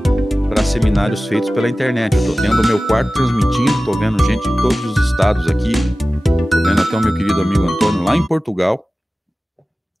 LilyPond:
<<
  \new Staff \with { instrumentName = "Synth bell" } { \time 4/4 \key g \mixolydian \tempo 4 = 116 r1 | \key b \minor r8 fis'''16 e'''16 e'''4 d'''8. cis'''16 b''4 | d'''8. d'''8. fis'''4 r4. | r8 fis'''16 e'''16 e'''4 d'''8. cis'''16 b''8 d'''8 | }
  \new Staff \with { instrumentName = "FM electric piano" } { \time 4/4 \key g \mixolydian << { r2. b''8 e''8 | \key b \minor r1 | r1 | r1 | } \\ { <d' g' b'>4. r4 <d' g' b'>4 r8 | <d' fis' b'>8 <d' fis' b'>4. r8 <d' fis' b'>4 r8 | <d' fis' b'>8 <d' fis' d''>4. r8 <d' fis' b'>4 r8 | <e' g' b'>8 <e' g' b'>4. r8 <e' g' b'>4 r8 | } >> }
  \new Staff \with { instrumentName = "Synth arpeggio sound" } { \time 4/4 \key g \mixolydian b16 c'16 d'8 e'8 e'8 g'8 e'16 f'16 e'8 f'16 g'16 | \key b \minor fis'16 d'16 e'16 fis'8 b16 d'8 fis'16 fis'16 d'8 cis'8 d'8 | fis'16 d'16 e'16 fis'8 b16 d'8 fis'16 fis'16 d'8 cis'8 d'8 | e'16 d'16 e'16 fis'8 b16 d'8 e'16 e'16 d'8 cis'8 d'8 | }
  \new Staff \with { instrumentName = "Analog synth pad" } { \time 4/4 \key g \mixolydian <g d' e' b'>1 | \key b \minor r1 | r1 | r1 | }
  \new Staff \with { instrumentName = "Analog synth bass" } { \clef bass \time 4/4 \key g \mixolydian g,,8 g,,8 g,,8 g,,8 r2 | \key b \minor b,,8 b,,8. r16 b,,8 b,,8 b,,8 b,,8 a,,8 | b,,8 b,,8. r16 b,,8 b,,8 b,,8 b,,8 d,8 | e,8 e,8. r16 e,8 e,8 e,8 e,8 d,8 | }
  \new DrumStaff \with { instrumentName = "Drums" } \drummode { \time 4/4 <hh bd>8 hh8 <hh sn>8 <cb hh bd>16 toml16 r4 r4 | <cymc hh bd>8 hh8 <hh sn>8 hh8 hh8 <hh bd>8 <hh sn>8 hh8 | <hh bd>8 hh8 <hh sn>8 <hh bd>8 <hh bd>8 <hh bd>8 <hh sn>8 hh8 | <hh bd>8 hh8 <hh sn>8 hh8 hh8 <hh bd>8 <hh sn>8 hh8 | }
>>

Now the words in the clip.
para seminários feitos pela internet. Eu estou dentro do meu quarto transmitindo, estou vendo gente de todos os estados aqui, estou vendo até o meu querido amigo Antônio lá em Portugal,